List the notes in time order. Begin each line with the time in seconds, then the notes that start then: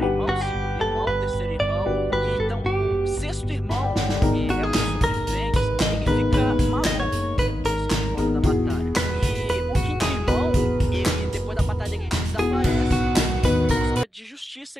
0.00 G1 G2 D4 G4 B4 F#5
0.27 G1 F#4
0.41 G4
0.54 G1
0.80 F#1 A4
1.07 G1 B4
1.33 G1
1.59 G1 D5
1.84 G1 D4 F#4 G4 B4
2.10 G1 G2 D4 F#4 G4 B4
2.38 G1 A4
2.64 G1 G4
2.90 F#1
3.17 G1
3.43 G1
3.69 G1 F#5 B5, snare
3.83 D5 G5
3.96 G1 C#5 F#5, snare
4.08 A4 D5, snare
4.21 G#1 G#2 B3 D#4 G#4 A#4, kick, closed hi-hat
4.48 G#1 F#4, closed hi-hat
4.63 G#4
4.74 G#1, snare, clap, closed hi-hat
5.01 F#1 A#4, kick, closed hi-hat
5.14 closed hi-hat
5.27 G#1, closed hi-hat
5.54 G#1 B4, kick, closed hi-hat
5.80 G#1 D#5, snare, clap, closed hi-hat
6.06 G#1 B3 D#4 G#4 A#4 B4, kick, closed hi-hat
6.32 G#1 G#2 A#3 D#4 G#4 B4 C#5, kick, closed hi-hat
6.38 B3
6.59 G#1, kick, closed hi-hat
6.84 G#1 D#5, snare, clap, closed hi-hat
7.00 C#5
7.11 F#1, closed hi-hat
7.38 G#1 B4, kick, closed hi-hat
7.64 G#1 A#4, closed hi-hat
7.90 G#1, snare, clap, closed hi-hat
8.17 G#1 B3 D#4 G#4 A#4, closed hi-hat
8.43 E1 E3 B3 E4 F#4 G#4, kick, closed hi-hat
8.70 E1, closed hi-hat
8.96 E1 B4, snare, clap, closed hi-hat
9.23 F#1, kick, closed hi-hat
9.35 closed hi-hat
9.49 E1 B4, closed hi-hat
9.75 E1 F#4, kick, closed hi-hat
10.01 E1 G#4, snare, clap, closed hi-hat
10.26 E1 B3 E4 F#4 A#4 B4, kick, closed hi-hat
10.53 E1 E3 B3 E4 F#4 G#4, kick, closed hi-hat
10.80 E1, kick, closed hi-hat
10.93 snare
11.05 E1, snare, clap, closed hi-hat
11.33 F#1, closed hi-hat
11.59 E1, kick, closed hi-hat
11.85 E1, closed hi-hat
12.12 E1, snare, clap, closed hi-hat
12.26 closed hi-hat
12.38 E1 B3 E4 F#4 G#4, closed hi-hat
12.53 F#4
12.64 B1 B2 D#3 F#3 B3 D#4 F#4 B4 F#5, kick, crash, tambourine
12.91 B1 F#4, kick, closed hi-hat, tambourine
13.16 B1, snare, clap, closed hi-hat, tambourine
13.43 D#2 B3 D#4 F#4 B4, kick, closed hi-hat, tambourine
13.69 B1 A#4, kick, closed hi-hat, tambourine
13.96 B2 B4, closed hi-hat, tambourine